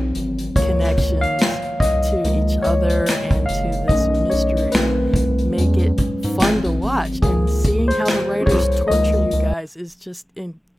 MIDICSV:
0, 0, Header, 1, 4, 480
1, 0, Start_track
1, 0, Key_signature, -5, "major"
1, 0, Tempo, 833333
1, 321, Time_signature, 4, 2, 24, 8
1, 5493, End_track
2, 0, Start_track
2, 0, Title_t, "Tine electric piano"
2, 0, Program_c, 0, 4
2, 0, Control_c, 0, 64, 127
2, 0, Note_on_c, 0, 52, 45
2, 0, Note_on_c, 0, 54, 45
2, 0, Note_on_c, 0, 60, 53
2, 179, Note_off_c, 0, 52, 0
2, 182, Note_off_c, 0, 54, 0
2, 184, Note_off_c, 0, 60, 0
2, 323, Note_on_c, 0, 73, 87
2, 326, Note_on_c, 0, 51, 50
2, 329, Note_on_c, 0, 53, 45
2, 330, Control_c, 0, 64, 0
2, 334, Note_on_c, 0, 58, 60
2, 414, Control_c, 0, 64, 127
2, 660, Note_off_c, 0, 51, 0
2, 661, Note_off_c, 0, 53, 0
2, 664, Note_off_c, 0, 58, 0
2, 699, Note_on_c, 0, 77, 102
2, 715, Note_off_c, 0, 73, 0
2, 1037, Note_on_c, 0, 75, 89
2, 1049, Note_off_c, 0, 77, 0
2, 1288, Note_on_c, 0, 51, 49
2, 1289, Control_c, 0, 64, 0
2, 1290, Note_on_c, 0, 53, 46
2, 1292, Note_on_c, 0, 56, 44
2, 1293, Note_on_c, 0, 58, 55
2, 1374, Control_c, 0, 64, 127
2, 1512, Note_on_c, 0, 73, 81
2, 1534, Note_off_c, 0, 75, 0
2, 1991, Note_on_c, 0, 77, 83
2, 2011, Note_off_c, 0, 73, 0
2, 2219, Note_off_c, 0, 77, 0
2, 2221, Note_off_c, 0, 51, 0
2, 2223, Note_off_c, 0, 53, 0
2, 2223, Note_off_c, 0, 56, 0
2, 2224, Note_off_c, 0, 58, 0
2, 2234, Note_on_c, 0, 75, 87
2, 2246, Note_on_c, 0, 51, 54
2, 2249, Control_c, 0, 64, 0
2, 2250, Note_on_c, 0, 57, 47
2, 2253, Note_on_c, 0, 61, 57
2, 2337, Control_c, 0, 64, 127
2, 2476, Note_on_c, 0, 73, 73
2, 2485, Note_off_c, 0, 75, 0
2, 2701, Note_off_c, 0, 51, 0
2, 2703, Note_off_c, 0, 57, 0
2, 2704, Note_off_c, 0, 61, 0
2, 2718, Note_on_c, 0, 71, 69
2, 2726, Note_off_c, 0, 73, 0
2, 2728, Control_c, 0, 64, 0
2, 2728, Note_on_c, 0, 51, 52
2, 2732, Note_on_c, 0, 57, 48
2, 2736, Note_on_c, 0, 60, 61
2, 2837, Control_c, 0, 64, 127
2, 3181, Note_off_c, 0, 51, 0
2, 3184, Note_off_c, 0, 57, 0
2, 3185, Note_off_c, 0, 60, 0
2, 3208, Control_c, 0, 64, 0
2, 3208, Note_on_c, 0, 54, 51
2, 3210, Note_on_c, 0, 56, 44
2, 3215, Note_on_c, 0, 61, 54
2, 3319, Control_c, 0, 64, 127
2, 3541, Note_off_c, 0, 54, 0
2, 3542, Note_off_c, 0, 56, 0
2, 3544, Note_off_c, 0, 61, 0
2, 3657, Note_off_c, 0, 71, 0
2, 3683, Note_on_c, 0, 52, 46
2, 3686, Note_on_c, 0, 54, 43
2, 3687, Control_c, 0, 64, 0
2, 3688, Note_on_c, 0, 60, 49
2, 3801, Control_c, 0, 64, 127
2, 4139, Note_off_c, 0, 52, 0
2, 4141, Note_off_c, 0, 54, 0
2, 4142, Note_off_c, 0, 60, 0
2, 4160, Note_on_c, 0, 68, 81
2, 4164, Note_on_c, 0, 51, 54
2, 4168, Control_c, 0, 64, 0
2, 4168, Note_on_c, 0, 53, 50
2, 4173, Note_on_c, 0, 58, 58
2, 4254, Control_c, 0, 64, 127
2, 4538, Note_on_c, 0, 72, 99
2, 4554, Note_off_c, 0, 68, 0
2, 4873, Note_on_c, 0, 73, 85
2, 4889, Note_off_c, 0, 72, 0
2, 5100, Note_off_c, 0, 51, 0
2, 5102, Note_off_c, 0, 53, 0
2, 5104, Note_off_c, 0, 58, 0
2, 5113, Note_on_c, 0, 75, 89
2, 5123, Note_on_c, 0, 51, 50
2, 5124, Note_on_c, 0, 53, 45
2, 5125, Note_off_c, 0, 73, 0
2, 5128, Control_c, 0, 64, 0
2, 5128, Note_on_c, 0, 56, 45
2, 5130, Note_on_c, 0, 58, 56
2, 5237, Control_c, 0, 64, 127
2, 5458, Note_off_c, 0, 51, 0
2, 5459, Note_off_c, 0, 53, 0
2, 5460, Note_off_c, 0, 56, 0
2, 5462, Note_off_c, 0, 58, 0
2, 5493, Note_off_c, 0, 75, 0
2, 5493, End_track
3, 0, Start_track
3, 0, Title_t, "Analog synth bass"
3, 0, Program_c, 1, 38
3, 0, Note_on_c, 1, 35, 74
3, 72, Note_off_c, 1, 35, 0
3, 93, Note_on_c, 1, 32, 82
3, 288, Note_off_c, 1, 32, 0
3, 328, Note_on_c, 1, 37, 91
3, 725, Note_off_c, 1, 37, 0
3, 1043, Note_on_c, 1, 36, 89
3, 1242, Note_off_c, 1, 36, 0
3, 1293, Note_on_c, 1, 37, 101
3, 1488, Note_off_c, 1, 37, 0
3, 1534, Note_on_c, 1, 37, 86
3, 1729, Note_off_c, 1, 37, 0
3, 1911, Note_on_c, 1, 36, 73
3, 1989, Note_off_c, 1, 36, 0
3, 2013, Note_on_c, 1, 30, 78
3, 2208, Note_off_c, 1, 30, 0
3, 2248, Note_on_c, 1, 35, 105
3, 2445, Note_off_c, 1, 35, 0
3, 2494, Note_on_c, 1, 35, 104
3, 2688, Note_off_c, 1, 35, 0
3, 2733, Note_on_c, 1, 35, 95
3, 2928, Note_off_c, 1, 35, 0
3, 2964, Note_on_c, 1, 36, 95
3, 3163, Note_off_c, 1, 36, 0
3, 3214, Note_on_c, 1, 40, 95
3, 3409, Note_off_c, 1, 40, 0
3, 3453, Note_on_c, 1, 44, 42
3, 3507, Note_off_c, 1, 44, 0
3, 3595, Note_on_c, 1, 44, 78
3, 3672, Note_off_c, 1, 44, 0
3, 3693, Note_on_c, 1, 32, 96
3, 3806, Note_off_c, 1, 32, 0
3, 3834, Note_on_c, 1, 35, 77
3, 3911, Note_off_c, 1, 35, 0
3, 3932, Note_on_c, 1, 32, 80
3, 4127, Note_off_c, 1, 32, 0
3, 4168, Note_on_c, 1, 37, 96
3, 4565, Note_off_c, 1, 37, 0
3, 4885, Note_on_c, 1, 36, 91
3, 5083, Note_off_c, 1, 36, 0
3, 5132, Note_on_c, 1, 37, 98
3, 5328, Note_off_c, 1, 37, 0
3, 5373, Note_on_c, 1, 37, 93
3, 5493, Note_off_c, 1, 37, 0
3, 5493, End_track
4, 0, Start_track
4, 0, Title_t, "Drums"
4, 86, Note_on_c, 9, 42, 59
4, 144, Note_off_c, 9, 42, 0
4, 222, Note_on_c, 9, 42, 41
4, 279, Note_off_c, 9, 42, 0
4, 321, Note_on_c, 9, 36, 93
4, 324, Note_on_c, 9, 42, 64
4, 379, Note_off_c, 9, 36, 0
4, 382, Note_off_c, 9, 42, 0
4, 465, Note_on_c, 9, 42, 30
4, 484, Note_on_c, 9, 38, 32
4, 523, Note_off_c, 9, 42, 0
4, 541, Note_off_c, 9, 38, 0
4, 563, Note_on_c, 9, 42, 51
4, 564, Note_on_c, 9, 36, 75
4, 621, Note_off_c, 9, 36, 0
4, 621, Note_off_c, 9, 42, 0
4, 711, Note_on_c, 9, 42, 49
4, 769, Note_off_c, 9, 42, 0
4, 799, Note_on_c, 9, 42, 70
4, 816, Note_on_c, 9, 26, 73
4, 816, Note_on_c, 9, 38, 96
4, 856, Note_off_c, 9, 42, 0
4, 873, Note_off_c, 9, 26, 0
4, 873, Note_off_c, 9, 38, 0
4, 934, Note_on_c, 9, 42, 28
4, 992, Note_off_c, 9, 42, 0
4, 1037, Note_on_c, 9, 36, 81
4, 1050, Note_on_c, 9, 42, 64
4, 1055, Note_on_c, 9, 38, 29
4, 1095, Note_off_c, 9, 36, 0
4, 1107, Note_off_c, 9, 42, 0
4, 1113, Note_off_c, 9, 38, 0
4, 1180, Note_on_c, 9, 42, 42
4, 1238, Note_off_c, 9, 42, 0
4, 1294, Note_on_c, 9, 42, 60
4, 1351, Note_off_c, 9, 42, 0
4, 1523, Note_on_c, 9, 42, 60
4, 1580, Note_off_c, 9, 42, 0
4, 1669, Note_on_c, 9, 42, 54
4, 1726, Note_off_c, 9, 42, 0
4, 1765, Note_on_c, 9, 42, 80
4, 1779, Note_on_c, 9, 26, 76
4, 1779, Note_on_c, 9, 38, 91
4, 1822, Note_off_c, 9, 42, 0
4, 1837, Note_off_c, 9, 26, 0
4, 1837, Note_off_c, 9, 38, 0
4, 1905, Note_on_c, 9, 36, 89
4, 1907, Note_on_c, 9, 42, 32
4, 1963, Note_off_c, 9, 36, 0
4, 1965, Note_off_c, 9, 42, 0
4, 2009, Note_on_c, 9, 42, 59
4, 2066, Note_off_c, 9, 42, 0
4, 2144, Note_on_c, 9, 42, 44
4, 2202, Note_off_c, 9, 42, 0
4, 2242, Note_on_c, 9, 36, 93
4, 2247, Note_on_c, 9, 42, 61
4, 2300, Note_off_c, 9, 36, 0
4, 2304, Note_off_c, 9, 42, 0
4, 2387, Note_on_c, 9, 42, 31
4, 2444, Note_off_c, 9, 42, 0
4, 2484, Note_on_c, 9, 42, 50
4, 2542, Note_off_c, 9, 42, 0
4, 2632, Note_on_c, 9, 42, 52
4, 2690, Note_off_c, 9, 42, 0
4, 2718, Note_on_c, 9, 42, 71
4, 2735, Note_on_c, 9, 26, 74
4, 2735, Note_on_c, 9, 38, 95
4, 2776, Note_off_c, 9, 42, 0
4, 2793, Note_off_c, 9, 26, 0
4, 2793, Note_off_c, 9, 38, 0
4, 2958, Note_on_c, 9, 36, 85
4, 2970, Note_on_c, 9, 42, 68
4, 3016, Note_off_c, 9, 36, 0
4, 3028, Note_off_c, 9, 42, 0
4, 3102, Note_on_c, 9, 42, 39
4, 3159, Note_off_c, 9, 42, 0
4, 3215, Note_on_c, 9, 42, 69
4, 3273, Note_off_c, 9, 42, 0
4, 3333, Note_on_c, 9, 42, 31
4, 3391, Note_off_c, 9, 42, 0
4, 3443, Note_on_c, 9, 42, 58
4, 3447, Note_on_c, 9, 36, 74
4, 3500, Note_off_c, 9, 42, 0
4, 3505, Note_off_c, 9, 36, 0
4, 3588, Note_on_c, 9, 42, 48
4, 3646, Note_off_c, 9, 42, 0
4, 3685, Note_on_c, 9, 42, 83
4, 3699, Note_on_c, 9, 26, 76
4, 3700, Note_on_c, 9, 38, 98
4, 3743, Note_off_c, 9, 42, 0
4, 3757, Note_off_c, 9, 26, 0
4, 3757, Note_off_c, 9, 38, 0
4, 3827, Note_on_c, 9, 42, 35
4, 3885, Note_off_c, 9, 42, 0
4, 3927, Note_on_c, 9, 46, 39
4, 3985, Note_off_c, 9, 46, 0
4, 4060, Note_on_c, 9, 42, 45
4, 4118, Note_off_c, 9, 42, 0
4, 4162, Note_on_c, 9, 36, 87
4, 4165, Note_on_c, 9, 42, 59
4, 4219, Note_off_c, 9, 36, 0
4, 4223, Note_off_c, 9, 42, 0
4, 4304, Note_on_c, 9, 42, 32
4, 4361, Note_off_c, 9, 42, 0
4, 4403, Note_on_c, 9, 42, 53
4, 4404, Note_on_c, 9, 36, 80
4, 4461, Note_off_c, 9, 36, 0
4, 4461, Note_off_c, 9, 42, 0
4, 4554, Note_on_c, 9, 42, 49
4, 4611, Note_off_c, 9, 42, 0
4, 4639, Note_on_c, 9, 42, 73
4, 4656, Note_on_c, 9, 26, 76
4, 4656, Note_on_c, 9, 38, 94
4, 4697, Note_off_c, 9, 42, 0
4, 4714, Note_off_c, 9, 26, 0
4, 4714, Note_off_c, 9, 38, 0
4, 4878, Note_on_c, 9, 36, 80
4, 4891, Note_on_c, 9, 42, 69
4, 4896, Note_on_c, 9, 38, 29
4, 4936, Note_off_c, 9, 36, 0
4, 4949, Note_off_c, 9, 42, 0
4, 4954, Note_off_c, 9, 38, 0
4, 5021, Note_on_c, 9, 42, 42
4, 5079, Note_off_c, 9, 42, 0
4, 5135, Note_on_c, 9, 42, 65
4, 5192, Note_off_c, 9, 42, 0
4, 5254, Note_on_c, 9, 42, 30
4, 5312, Note_off_c, 9, 42, 0
4, 5364, Note_on_c, 9, 42, 60
4, 5421, Note_off_c, 9, 42, 0
4, 5493, End_track
0, 0, End_of_file